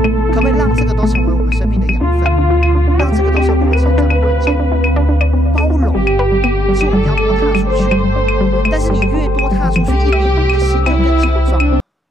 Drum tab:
CL |x--x--x--x--x--x|--x--x--x--x--x-|-x--x--x--x--x--|-x--x--x--x--x--|

CL |x--x--x--x--x--x|--x--x--x--x--x-|